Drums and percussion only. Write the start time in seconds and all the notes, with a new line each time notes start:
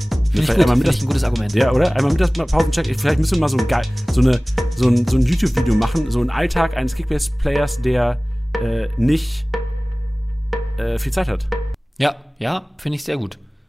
0.00 shaker
0.12 kick, shaker
0.25 shaker
0.36 closed hi-hat
0.50 shaker
0.61 kick, cross-stick, shaker
0.75 shaker
0.86 closed hi-hat
1.00 shaker
1.11 kick, shaker
1.24 shaker
1.36 closed hi-hat
1.49 shaker
1.60 kick, cross-stick, shaker
1.74 shaker
1.85 closed hi-hat
1.99 shaker
2.10 kick, shaker
2.24 shaker
2.35 closed hi-hat
2.48 shaker
2.60 kick, cross-stick, shaker
2.73 shaker
2.84 closed hi-hat
2.98 shaker
3.09 kick, shaker
3.23 shaker
3.34 closed hi-hat
3.48 shaker
3.59 kick, cross-stick, shaker
3.72 shaker
3.84 closed hi-hat
3.97 shaker
4.08 kick, shaker
4.22 shaker
4.33 closed hi-hat
4.47 shaker
4.58 kick, cross-stick, shaker
4.72 shaker
4.83 closed hi-hat
4.96 shaker
5.08 kick, shaker
5.21 shaker
5.32 closed hi-hat
5.46 shaker
5.57 kick, cross-stick, shaker
5.71 shaker
5.82 closed hi-hat
5.96 shaker
6.56 cross-stick
7.55 cross-stick
8.55 cross-stick
9.54 cross-stick
10.53 cross-stick
11.52 cross-stick